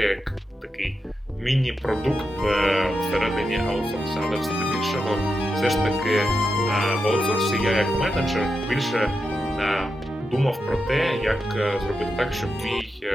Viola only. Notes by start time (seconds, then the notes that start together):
1.83 D#4
2.37 D#4
2.90 D4
3.43 F4
3.95 D#4
4.48 D4
5.01 D#4
5.52 D#4
6.05 C4
6.17 D#4
6.30 C4
6.43 D#4
6.57 F4
6.69 D4
6.82 F4
6.96 D4
7.08 G4
7.21 D#4
7.34 G4
7.48 D#4
7.61 G4
7.74 D#4
7.87 G4
8.00 D#4
8.13 C4
8.68 D4
9.22 D#4
9.78 D4
10.06 D#4
10.20 F4
10.32 G4
10.60 G#4
10.72 A#4
10.86 C5
11.12 A#4
11.39 G#4
11.79 G4
11.92 F4
12.30 G#4
12.70 G4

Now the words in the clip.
як такий міні-продукт е, всередині аутсорсу. Але здебільшого, все ж таки в аутсорсі я як менеджер більше думав про те, як зробити так, щоб мій